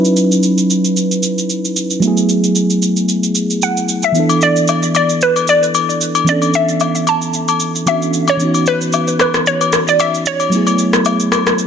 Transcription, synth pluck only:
3.63 F#5
4.04 E5
4.43 D5
4.96 D5
5.23 B4
5.49 D5
6.29 D5
6.55 E5
7.09 A5
7.88 E5
8.29 C#5
8.68 B4
9.21 B4
9.47 C#5
9.89 D5
10.00 E5
10.27 C#5

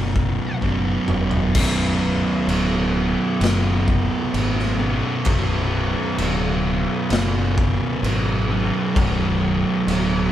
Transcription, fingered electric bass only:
Already playing: F#1
0.62 F#1
1.08 E1
1.55 B0
2.47 D1
3.40 F#1
4.34 G#1
5.26 B0
6.18 D1
7.10 F#1
8.02 G#1
8.96 B0
9.87 D1

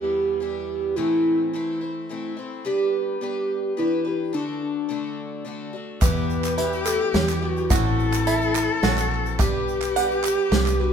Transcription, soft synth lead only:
Already playing: G4
0.41 G4
0.96 E4
1.52 E4
2.65 G4
3.22 G4
3.78 E4
4.34 D4
4.62 D4
6.01 B4
6.57 B4
6.85 A4
7.14 G4
7.42 F#4
7.70 E4
7.99 E4
9.40 G4
9.97 G4
10.81 F#4

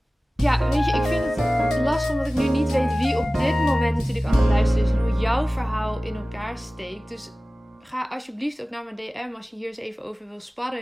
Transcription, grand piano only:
0.60 C4 F4 A#4 D#5
0.93 A#3 D#4 G#4 C5
1.38 B3 E4 A4 D5
1.59 A#3 D#4 G#4 C#5
2.37 A#3 D#4 G#4 C#5
3.34 C4 F4 A#4 D#5
4.27 A#2 A#3
4.32 C#4 D#4
4.36 G#4 C5

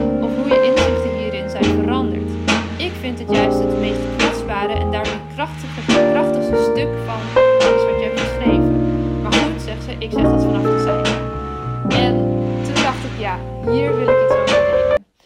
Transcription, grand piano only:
Already playing: G3 A#3 C4 D4 F4 A#4 D5
0.51 C5
0.80 A#4
1.59 G#3 A#3 D#4 G4
3.28 G#3 C4
3.36 D4 G4
4.20 A#4
4.62 G#4
5.88 A#3 D4 F4 G4
5.95 D5
6.53 A#4
7.36 C5
7.65 A#4
8.45 A#3 D4 D#4 F4
10.12 A3 C#4
10.20 D#4 F#4
10.24 D#5
10.44 F#4
10.65 A4
10.88 D#5
11.85 G3 C4
11.93 D4 F4
13.67 A#4
13.87 A4
14.08 C5
14.31 C#5
14.51 D5
14.73 C5
14.91 D5

